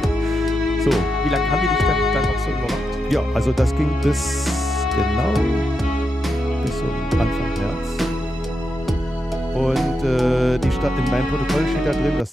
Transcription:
Already playing: A3 C#4 C#6 E6
0.03 G#1 G#2 G#3 E4 G#4 E5, kick, closed hi-hat
0.24 E4
0.46 G#3 G#4, closed hi-hat
0.68 G#1 C#4
0.90 G#3 E4, snare, closed hi-hat
0.94 F#4
1.13 G#4
1.35 G#3 C#4, closed hi-hat
1.58 G#4
1.79 G#1 G#2 G#3 G#4 D#5 C6 D#6, kick, closed hi-hat
2.02 D#4
2.24 G#3 G#4, kick, closed hi-hat
2.46 C4
2.68 D#1 G#3 C4 D#4, snare, closed hi-hat
2.91 G#4
3.13 C2 G#3 C4, closed hi-hat
3.36 G#4
3.56 C#2 C#3 C#4 G#4 E5 C#6 E6, kick, closed hi-hat
3.81 E4
4.02 G#3 G#4, closed hi-hat
4.25 C#2 C#4
4.46 C#3 E4 F#4, snare, closed hi-hat, tambourine
4.69 G#4
4.91 C#2 G#3 C#4, closed hi-hat
5.13 G#4
5.35 C#3 E4 G#4, kick, closed hi-hat
5.57 E4
5.79 C#2 G#3 C#4 G#4, kick, closed hi-hat
6.02 C#4
6.24 C#3 B3 E4, snare, closed hi-hat, tambourine
6.46 G#4
6.67 D#1 G#3 C#4, closed hi-hat
6.90 G#4
7.11 E1 E3 G#4 B5 E6, kick, closed hi-hat
7.34 E4
7.56 B3 G#4, closed hi-hat
7.77 E1 B3
7.99 E3 E4, snare, closed hi-hat, tambourine
8.22 G#4
8.44 B3, closed hi-hat
8.67 G#4
8.86 E1 E3 G#4 F#6, kick, closed hi-hat
9.10 E4
9.31 B3 G#4 E5, closed hi-hat
9.54 B3
9.75 D#1 E3 E4 F#5, snare, closed hi-hat, tambourine
9.98 G#4
10.18 E1 B3 G#5, closed hi-hat
10.41 G#4
10.62 F#1 F#2 F#3 F#4 A4 F#5 C#6 E6, kick, closed hi-hat
10.67 C#4
10.85 C#4
11.06 F#3 F#4, closed hi-hat
11.28 F#1 A3
11.49 F#3 C#4, snare, closed hi-hat, tambourine
11.53 E4
11.71 D#4 F#4
11.93 F#1 F#3 A3, closed hi-hat
12.14 F#4

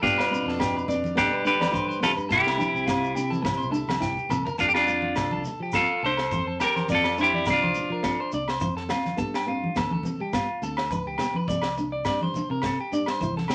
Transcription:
0.02 G2 B2 B3 D4 F4 G4, kick
0.06 shekere
0.18 B4, snare, low agogo
0.22 shekere
0.30 C4 B4, shekere
0.46 F2 A4, snare
0.58 B3 G4, kick, snare, low agogo, shekere
0.77 B4, shekere
0.88 F2 C4 D5, low conga, shekere
1.04 high conga, shekere
1.15 B2 B3 D4 G4 A4, kick, snare, low agogo, shekere
1.31 G2 B4
1.45 D3 D4 G4 B4, shekere
1.60 D5, snare, high conga, low agogo, shekere
1.72 G2 F4 C5, kick, shekere
1.89 C5, shekere
2.00 B3 F4 A4, snare, high conga, low conga, low agogo, shekere
2.04 C3
2.17 G2 B4, shekere
2.29 C2 C3 C4 E4 G4 A4, kick, shekere
2.47 snare, low agogo, shekere
2.57 D4 G4, high conga, shekere
2.74 C2, shekere
2.86 C4 F4, kick, snare, low agogo, shekere
3.04 shekere
3.15 C3 D4 G4, shekere
3.30 A4, high conga, shekere
3.42 C4, muted clean electric guitar stroke, kick, snare, high conga, low agogo, shekere
3.57 C2 C5
3.62 shekere
3.71 D4 A4, shekere
3.88 C2, snare, high conga, low agogo, shekere
4.00 E4 G4, kick, snare, shekere
4.17 low conga, shekere
4.29 C2 C4 A4, mid tom, high conga, low conga, low agogo, shekere
4.46 A#4, floor tom, shekere
4.58 F2 C4 D4 F4 A4, kick, shekere
4.69 G4
4.74 D4 F4 G4, snare, low agogo
4.87 D4 F4, shekere
5.02 high conga
5.16 C2 C4 A4, kick, snare, low agogo, shekere
5.31 A4, high conga
5.44 D4, low conga, shekere
5.60 F3 G4
5.72 F4 A4, kick, snare, low agogo, shekere
5.77 C4
6.03 C2 D4 A4 C5
6.17 snare, low agogo
6.31 F2 F4 C5, kick, high conga, shekere
6.47 A4
6.60 C4 G4 A4 A#4, snare, low conga, low agogo, shekere
6.76 C5, snare, high conga
6.88 F2 C4 F4 D5, kick, shekere
6.95 A4
7.04 snare, low agogo
7.18 D4 E4 C5, shekere
7.23 G4
7.33 D5, high conga
7.46 C2 C4 D5, kick, snare, low agogo, shekere
7.50 D4 F4
7.63 C5, high conga
7.74 D4, low conga, shekere
7.90 F3 A#4
8.03 C4 A4, kick, snare, low agogo, shekere
8.20 C5
8.32 C2 D4 D5, shekere
8.48 C5, snare, low agogo
8.61 F2 F4 C5, kick, high conga, shekere
8.77 A4, snare
8.89 C4 F4, snare, low conga, low agogo, shekere
9.05 snare, high conga
9.17 G2 B3 A4, kick, shekere
9.34 G4, snare, low agogo
9.47 C4 F4
9.64 high conga
9.76 D2 B3 A4, kick, snare, low agogo, shekere
9.91 A4, high conga
10.03 C4, low conga, shekere
10.20 G3 G4
10.33 B3 F4, kick, snare, low agogo, shekere
10.62 D2 C4 A4, shekere
10.77 snare, low agogo
10.90 C#2 D4 B4, kick, high conga, shekere
11.07 G4
11.18 B3 G4, snare, low conga, low agogo, shekere
11.34 B4, high conga
11.48 C2 C4 D5, kick, shekere
11.62 snare, low agogo
11.77 D4, muted clean electric guitar stroke, shekere
11.92 D5
12.05 G2 C4 D5, kick, snare, low agogo, shekere
12.21 C5, high conga
12.34 D4, low conga, shekere
12.50 C3 A#4
12.62 C4 A4, kick, snare, low agogo, shekere
12.80 G4
12.92 G2 D4 D5, shekere
13.06 C5, snare, low agogo
13.20 C2 E4 C5, kick, high conga, shekere
13.37 A4, snare, high conga
13.48 C4 G4, snare, low conga, low agogo, shekere

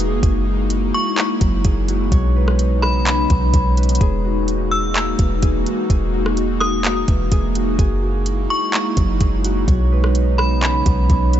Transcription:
Already playing: E1 E3 G#3 A#3 D#4 G#4
0.00 F#4, closed hi-hat
0.23 F#1 E4 G#4, kick, closed hi-hat
0.47 F#4
0.70 closed hi-hat
0.94 C#6
1.17 A#3, clap, closed hi-hat
1.41 F#1 F#3, kick, closed hi-hat
1.65 F#1 G#4, kick, closed hi-hat
1.88 F#4, closed hi-hat
2.11 B1 C#3 B3 D#4 C#5, kick, closed hi-hat
2.36 B4
2.48 cross-stick
2.59 closed hi-hat
2.82 B5, cross-stick
3.06 C#4, clap, closed hi-hat
3.30 B1 B3, kick, closed hi-hat
3.53 B1 C#5, kick, closed hi-hat
3.77 B4, closed hi-hat
3.83 closed hi-hat
3.89 closed hi-hat
3.95 closed hi-hat
4.01 E1 A#3 D#4 F#4 G#4, kick, closed hi-hat
4.25 F#4
4.48 closed hi-hat
4.71 E6
4.95 A#3, clap, closed hi-hat
5.19 E1 E3, kick, closed hi-hat
5.42 E1 G#4, kick, closed hi-hat
5.66 F#4, closed hi-hat
5.90 E1 G#4, kick, closed hi-hat
6.14 F#4
6.26 cross-stick
6.37 closed hi-hat
6.60 D#6, cross-stick
6.84 A#3, clap, closed hi-hat
7.08 E1 E3, kick, closed hi-hat
7.32 E1 G#4, kick, closed hi-hat
7.55 F#4, closed hi-hat
7.79 F#1 G#3 D#4 E4 G#4, kick, closed hi-hat
8.02 F#4
8.26 closed hi-hat
8.50 C#6
8.73 A#3, clap, closed hi-hat
8.97 F#1 F#3, kick, closed hi-hat
9.21 F#1 G#4, kick, closed hi-hat
9.44 F#4, closed hi-hat
9.67 B1 C#3 B3 D#4 C#5, kick, closed hi-hat
9.92 B4
10.04 cross-stick
10.15 closed hi-hat
10.38 B5, cross-stick
10.62 C#4, clap, closed hi-hat
10.86 B1 B3, kick, closed hi-hat
11.09 B1 C#5, kick, closed hi-hat
11.33 B4, closed hi-hat

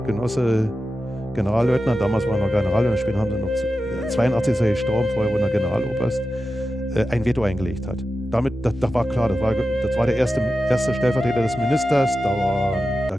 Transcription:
Already playing: C2 G4
1.60 A#4
2.34 C5
3.44 C5
3.78 A#4
4.02 D#5
4.10 C5
4.29 C2
9.00 C5
10.25 D#5
11.21 F5
11.58 F5
12.73 D#5

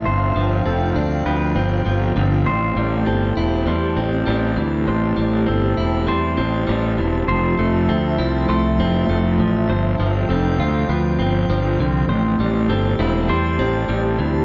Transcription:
Already playing: C4 F5
0.05 G1 G2 C4 C5 G5
0.35 G1 F3
0.65 F1 C4 A4
0.96 D2 D4
1.26 D2 F3 B4
1.55 G1 C4
1.85 G1 F3
2.16 G1 D3
2.46 A1 A2 G4 C5 A5
2.76 A1 G3
3.06 G1 C4 A4
3.37 E1 E4
3.66 E2 G3 C5
3.97 A1 C4
4.26 A1 G3
4.56 D2 E3
4.87 A1 A2 C5
5.17 A1 G3
5.47 G1 C4 A4
5.77 E1 E4
6.07 E2 G3 C5
6.37 A1 C4
6.67 A1 G3
6.98 E1 E3
7.28 F1 F3 C5 E5
7.59 F1 A3
7.89 D2 C4 A4
8.18 C2 E4
8.49 C2 A3 C5
8.79 F1 C4
9.09 F1 A3
9.39 A1 F3
9.69 G1 G2 C4 C5 G5
9.99 G1 F3
10.29 F1 C4 A4
10.59 D2 F4
10.89 D2 F3 B4
11.19 G1 C4
11.49 G1 F3
11.79 C2 D3
12.08 A1 A2 G4 C5 A5
12.39 A1 G3
12.69 G1 C4 A4
12.99 E1 E4
13.29 E2 G3 C5
13.59 A1 C4
13.89 A1 G3
14.18 D2 E3

